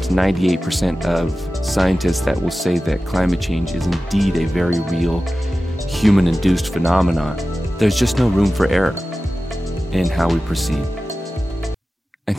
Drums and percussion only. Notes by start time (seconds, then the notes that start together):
0.10 cabasa
0.21 kick, cabasa
0.35 cajon bass
0.48 cabasa
0.62 cabasa, low woodblock
0.74 kick, cabasa
1.01 cabasa, low woodblock
1.15 cajon slap, cabasa
1.27 kick, cabasa
1.43 cajon slap
1.55 cabasa
1.68 cajon bass, cajon slap, cabasa
1.80 kick, clap, cabasa
2.07 cajon bass, cabasa
2.22 cajon bass, cabasa
2.34 kick, cabasa
2.48 low woodblock
2.61 cabasa
2.76 cabasa
2.87 kick, cabasa
3.02 cajon slap
3.14 cabasa, low woodblock
3.29 cabasa
3.40 kick, cabasa
3.68 cabasa
3.81 cajon bass, cajon slap, cabasa
3.93 kick, clap, cabasa
4.07 low woodblock
4.19 cajon slap, cabasa
4.35 cabasa
4.46 kick, cabasa
4.60 cajon bass
4.74 cabasa
4.87 cabasa, low woodblock
5.00 kick, cabasa
5.26 cabasa, low woodblock
5.40 cajon slap, cabasa
5.53 kick, cabasa
5.68 cajon slap
5.80 cabasa
5.93 cajon bass, cajon slap, cabasa
6.06 kick, clap, cabasa
6.32 cajon bass, cabasa
6.47 cajon bass, cabasa
6.59 kick, cabasa
6.73 low woodblock
6.86 cabasa
7.00 cabasa, low woodblock
7.12 kick, cabasa
7.27 cajon slap
7.38 cabasa, low woodblock
7.53 cabasa
7.65 kick, cabasa
7.92 cabasa
8.05 cajon bass, cajon slap, cabasa
8.18 kick, clap, cabasa
8.32 low woodblock
8.44 cajon slap, cabasa
8.60 cabasa
8.71 kick, cabasa
8.86 cajon bass
8.99 cabasa
9.12 cabasa, low woodblock
9.24 kick, cabasa
9.51 cabasa, low woodblock
9.65 cajon slap, cabasa
9.78 kick, cabasa
9.92 cajon slap
10.05 cabasa
10.18 cajon bass, cajon slap, cabasa
10.30 kick, clap, cabasa
10.56 cajon bass, cabasa
10.72 cajon bass, cabasa
10.83 kick, cabasa
10.97 low woodblock
11.11 cabasa
11.25 cabasa
11.36 kick, cabasa
11.51 cajon slap
11.63 cabasa, low woodblock